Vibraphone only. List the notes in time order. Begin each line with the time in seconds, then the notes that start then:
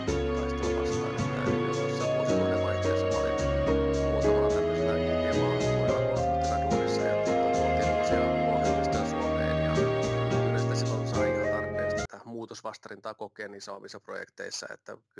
1.19 B4
1.73 C#5
2.01 D#5
2.56 C5
2.85 C#5
3.40 C#5
3.95 D#5
4.23 E5
4.77 C#5
5.06 D#5
5.60 D#5
6.16 F5
6.45 G5
7.00 D#5
7.83 D#5
8.37 F5
8.65 G5
9.21 D#5
9.49 G5
11.12 D#4 G#4
11.18 C5